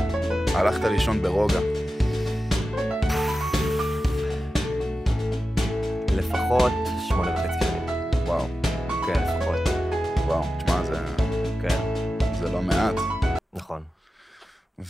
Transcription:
Already playing: fingered electric bass E1, steel-string acoustic guitar E3 A3 C#4 E4, upright piano E5
0.09 snare
0.14 upright piano C#5
0.20 steel-string acoustic guitar A3 C#4 E4, snare
0.30 upright piano B4
0.46 steel-string acoustic guitar A2 E3 A3 C#4 E4, upright piano A4, kick, snare, hi-hat pedal
0.64 upright piano F#4
0.72 steel-string acoustic guitar A3 C#4 E4, snare
0.81 upright piano A4, snare
0.97 fingered electric bass D2, steel-string acoustic guitar D3 A3 D4 F#4, kick, snare
1.11 snare
1.23 steel-string acoustic guitar A3 D4 F#4, snare
1.48 steel-string acoustic guitar D3 A3 D4 F#4, kick, snare, hi-hat pedal
1.74 snare
1.87 snare
1.99 fingered electric bass A1, steel-string acoustic guitar D3 A3 D4 F#4, kick, snare
2.13 snare
2.25 steel-string acoustic guitar A3 D4 F#4, snare
2.51 steel-string acoustic guitar D3 A3 D4 F#4, kick, snare, hi-hat pedal
2.73 steel-string acoustic guitar F#4, upright piano C5
2.77 steel-string acoustic guitar A3 D4, upright piano C#5, snare
2.91 upright piano E5
3.02 fingered electric bass D2, steel-string acoustic guitar D3 A3 D4 F#4, upright piano F#5, kick, snare
3.15 upright piano A5, snare
3.27 steel-string acoustic guitar A3 D4 F#4, upright piano B5, snare
3.41 upright piano C#6
3.53 fingered electric bass D2, steel-string acoustic guitar D3 A3 D4 F#4, kick, snare, hi-hat pedal
3.79 upright piano D6, snare
4.04 fingered electric bass C#2, steel-string acoustic guitar D3 A3 D4 F#4, kick, snare
4.18 snare
4.29 steel-string acoustic guitar A3 D4 F#4, snare
4.55 fingered electric bass B1, steel-string acoustic guitar D3 A3 D4 F#4, kick, snare, hi-hat pedal
4.80 steel-string acoustic guitar A3 D4 F#4, snare
5.05 fingered electric bass A1, steel-string acoustic guitar A2 E3 A3 C#4 E4, kick, snare
5.19 snare
5.31 steel-string acoustic guitar A3 C#4 E4, snare
5.57 steel-string acoustic guitar A2 E3 A3 C#4 E4, kick, snare, hi-hat pedal
5.83 snare
6.07 fingered electric bass E1, steel-string acoustic guitar E3 A3 C#4 E4, kick, snare
6.21 snare
6.30 steel-string acoustic guitar E4, upright piano F5, snare
6.34 steel-string acoustic guitar A3 C#4, upright piano F#5
6.55 steel-string acoustic guitar A2, upright piano G#5
6.59 steel-string acoustic guitar E3 A3 C#4 E4, upright piano A5, kick, snare, hi-hat pedal
6.84 steel-string acoustic guitar A3 C#4 E4, snare
6.98 snare
7.09 fingered electric bass E1, steel-string acoustic guitar E2 B2 E3 G#3 B3 E4, upright piano G#4 B4 E5 C#6, kick, snare
7.23 upright piano F#5, snare
7.35 steel-string acoustic guitar E3 G#3 B3 E4, upright piano E5, snare
7.49 upright piano F#5
7.60 steel-string acoustic guitar E2 B2 E3 G#3 B3 E4, upright piano G#4 B4 E5, kick, snare, hi-hat pedal
7.87 upright piano E5, snare
8.12 fingered electric bass B1, steel-string acoustic guitar E3 G#3 B3 E4, upright piano G#4 B4 E5, kick, snare
8.26 snare
8.37 steel-string acoustic guitar E3 G#3 B3 E4, snare
8.63 steel-string acoustic guitar E2 B2 E3 G#3 B3 E4, upright piano G#4 B4 E5, kick, snare, hi-hat pedal
8.88 steel-string acoustic guitar E3 G#3 B3 E4, upright piano C#6, snare
9.02 upright piano B5, snare
9.14 fingered electric bass E1, steel-string acoustic guitar E2 B2 E3 G#3 B3 E4, upright piano G#4 B4 E5 F#5, kick, snare
9.28 upright piano E5, snare
9.39 steel-string acoustic guitar E3 G#3 B3 E4, upright piano C#5, snare
9.53 upright piano B4
9.65 steel-string acoustic guitar E2 B2 E3 G#3 B3 E4, upright piano F#4 G#4 B4 E5, kick, snare, hi-hat pedal
9.91 upright piano G#4, snare
10.04 snare
10.15 fingered electric bass C#2, steel-string acoustic guitar E3 G#3 B3 E4, upright piano G#4 B4 E5, kick, snare
10.29 snare
10.41 steel-string acoustic guitar E3 G#3 B3 E4, snare
10.66 fingered electric bass B1, steel-string acoustic guitar E2 B2 E3 G#3 B3 E4, upright piano G#4 B4 E5, kick, snare, hi-hat pedal
10.92 steel-string acoustic guitar E3 G#3 B3 E4, snare
11.06 snare
11.17 fingered electric bass A1, steel-string acoustic guitar A2 E3 A3 C#4 E4, upright piano A4 C#5 E5, kick, snare
11.32 snare
11.43 steel-string acoustic guitar A3 C#4 E4, snare
11.69 steel-string acoustic guitar A2 E3 A3 C#4 E4, upright piano A4 C#5 E5, kick, snare, hi-hat pedal
11.95 snare
12.19 fingered electric bass G#1, steel-string acoustic guitar E3 A3 C#4 E4, upright piano A4 C#5 E5, kick, snare
12.33 snare
12.45 steel-string acoustic guitar A3 C#4 E4, snare
12.71 fingered electric bass F#1, steel-string acoustic guitar A2 E3 A3 C#4 E4, upright piano A4 C#5 E5, kick, snare, hi-hat pedal
12.96 steel-string acoustic guitar A3 C#4 E4, upright piano C#6, snare
13.10 upright piano B5
13.22 fingered electric bass E1, steel-string acoustic guitar E2 B2 E3 G#3 B3 E4, upright piano G#4 B4 E5 F#5, kick, snare
13.35 upright piano E5, snare

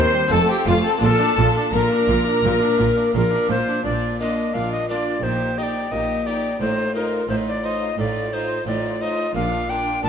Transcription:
Already playing: harpsichord D#2 C4 G4, viola section D#3, violin section C5 C6, recorder C5
0.14 viola section G3
0.27 harpsichord C4 F4, violin section A4
0.31 double bass section F1, harpsichord F2, cello section F2, viola section A3, recorder A4, violin section A5
0.48 viola section C4, violin section G4 G5, recorder G4
0.66 double bass section F1, harpsichord F2, cello section F2, viola section A3, violin section F4 F5, recorder F4
0.83 viola section C4, violin section A4 A5, recorder A4
0.97 double bass section A#1, harpsichord A#3 D4 F4, violin section A4
1.02 harpsichord A#2, cello section A#2, viola section F4, recorder A4, violin section A5
1.19 viola section D4
1.37 double bass section A#1, harpsichord A#2, cello section A#2, viola section F4
1.55 viola section D4
1.72 double bass section A#1, harpsichord A#2, cello section A#2, viola section F4, violin section A#4 A#5, recorder A#4
1.91 viola section D4
2.08 double bass section A#1, cello section A#2, harpsichord A#2, viola section F4
2.26 viola section D4
2.43 double bass section A#1, cello section A#2, harpsichord A#2, viola section F4
2.61 viola section D4
2.79 double bass section A#1, cello section A#2, harpsichord A#2, viola section F4
2.97 viola section D4
3.14 double bass section A#1, cello section A#2, harpsichord A#2, viola section F4, recorder A#4
3.32 viola section D4
3.49 double bass section A#1, harpsichord A#2, cello section A#2, viola section F4, recorder C5
3.67 viola section D4
3.84 double bass section A#1, cello section A#2, harpsichord A#2, viola section D4, violin section F4 A#4, recorder D5
4.19 harpsichord A#3 D4 F4, viola section D4, violin section F4 A#4, recorder D#5
4.53 double bass section A#1, cello section A#2, harpsichord A#2, viola section D4, violin section F4 A#4, recorder F5
4.72 recorder D#5
4.88 harpsichord A#3 D4 F4, viola section D4, violin section F4 A#4, recorder D5
5.23 double bass section A#1, harpsichord A#2, cello section A#2, viola section D#4, violin section G4 C5, recorder C5
5.57 viola section D#4, harpsichord D#4 G4, violin section G4 C5, recorder D#5
5.63 recorder D5
5.92 double bass section A#1, cello section A#2, harpsichord A#2, viola section D#4, violin section G4 C5, recorder D#5
6.25 harpsichord D#4 G4, viola section D#4, violin section G4 C5, recorder D5
6.60 double bass section A1, harpsichord A2, cello section A2, viola section D#4, violin section F4 C5, recorder C5
6.94 viola section D#4, harpsichord D#4 C5, violin section F4 C5, recorder A#4
7.28 double bass section A1, harpsichord A2, cello section A2, viola section D#4, violin section F4 C5, recorder C5
7.48 recorder D5
7.63 harpsichord D#4 C5, viola section D#4, violin section F4 C5, recorder D#5
7.98 double bass section A1, cello section A2, harpsichord A2, viola section D#4, violin section F4 C5, recorder D5
8.32 harpsichord D#4 C5, viola section D#4, violin section F4 C5, recorder C5
8.66 double bass section A1, harpsichord A2, cello section A2, viola section D#4, violin section F4 C5, recorder D5
9.01 harpsichord D#4 C5, viola section D#4, violin section F4 C5, recorder D#5
9.35 double bass section A#1, harpsichord A#2, cello section A#2, viola section D4, violin section F4 A#4, recorder F5
9.69 harpsichord D4 A#4, viola section D4, violin section F4 A#4, recorder G5
10.03 double bass section A#1, harpsichord A#2, cello section A#2, viola section D4, violin section F4 A#4, recorder A5

